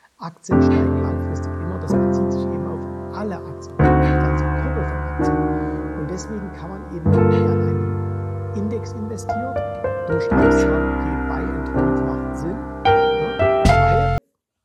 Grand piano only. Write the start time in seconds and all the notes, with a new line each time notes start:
0.51 F2 C3 A3 D4 G4
1.90 C3 G3 C4 F4
3.79 D2 D3 C4 D#4
3.84 F#4
5.19 D#3 D4 F#4
7.06 G2 D3
7.12 A#3 F4
7.18 A4
9.29 F5
9.56 D5
9.84 C5
10.10 A#4
10.31 C2 C3
10.37 D4 E4
10.42 A#4
11.74 C3 C4 D4 G4
12.85 A#4 G5
13.39 G4 E5
13.64 E5
13.69 A4 F5